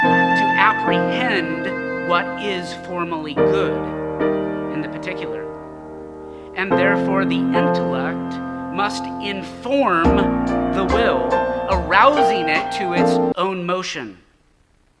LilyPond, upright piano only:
<<
  \new Staff \with { instrumentName = "Upright piano" } { \time 4/4 \key bes \major \tempo 4 = 72 << { r1 | r1 | r1 | r8 <f' d''>8 <f' c''>8 <c'' a''>4 <bes' g''>4 <a' f''>8 | } \\ { <f ees' bes' c''>4 <f ees' bes' c''>4. r4. | <g ees' bes' d''>4 <g ees' bes' d''>4. r4. | <f c' a' c''>4 <f c' a' c''>4. r4. | <f c' d' bes'>4. r2 <f bes c' d'>8 | } >> }
  \new Staff \with { instrumentName = "Upright piano" } { \clef bass \time 4/4 \key bes \major <f,, f,>1 | <ees, ees>1 | <f,, f,>1 | <bes,, bes,>1 | }
>>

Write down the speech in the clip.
to apprehend what is formally good in the particular. And therefore, the intellect must inform the will, arousing it to its own motion,